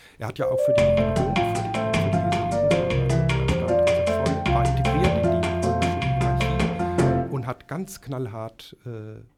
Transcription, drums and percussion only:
0.78 high bongo, high conga, high timbale, maracas
0.97 high conga, high timbale
1.16 high bongo, high conga, maracas
1.35 high conga, high timbale, maracas
1.55 high bongo, high conga, maracas
1.74 high conga, high timbale, maracas
1.93 high bongo, low bongo, high conga, high timbale, maracas
2.13 high conga, maracas
2.32 high bongo, high conga, high timbale, maracas
2.51 high bongo, high conga, maracas
2.71 high bongo, high conga, high timbale, maracas
2.90 high bongo, high conga, high timbale, maracas
3.09 high bongo, high conga, maracas
3.29 high bongo, high conga, high timbale, maracas
3.48 high bongo, low bongo, high conga, high timbale, maracas
3.68 high conga, maracas
3.87 high bongo, high conga, high timbale, maracas
4.07 high conga, high timbale, maracas
4.26 high bongo, high conga, maracas
4.46 high conga, high timbale, maracas
4.65 high bongo, high conga, maracas
4.85 high conga, high timbale, maracas
5.04 high bongo, low bongo, high conga, high timbale, low timbale, maracas
5.23 high conga, maracas
5.43 high bongo, high conga, high timbale, maracas
5.62 high bongo, high conga, maracas
5.82 high bongo, high conga, high timbale, maracas
6.01 high bongo, high conga, high timbale, maracas
6.21 high bongo, high conga, maracas
6.40 high bongo, high conga, high timbale, maracas
6.60 high bongo, low bongo, high conga, high timbale, low timbale, maracas
6.79 high conga, maracas
6.98 low bongo, low conga, low timbale, maracas

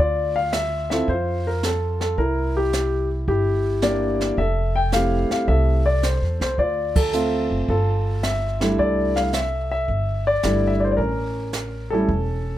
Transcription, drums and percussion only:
0.53 snare, hi-hat pedal
0.91 snare
1.08 brush sweep, kick
1.63 snare, hi-hat pedal
2.01 snare
2.18 brush sweep, kick
2.73 snare, hi-hat pedal
3.28 brush sweep, kick
3.82 snare, hi-hat pedal
4.21 snare
4.38 brush sweep, kick
4.92 snare, hi-hat pedal
5.31 snare
5.48 brush sweep, kick
6.03 snare, hi-hat pedal
6.41 snare
6.58 brush sweep, kick
6.96 kick, ride
7.13 hi-hat pedal
7.69 brush sweep, kick
8.23 snare, hi-hat pedal
8.61 snare
8.79 brush sweep, kick
9.16 snare
9.33 snare, hi-hat pedal
9.88 brush sweep, kick
10.43 snare, hi-hat pedal
10.98 brush sweep, kick
11.53 snare, hi-hat pedal
12.08 brush sweep, kick

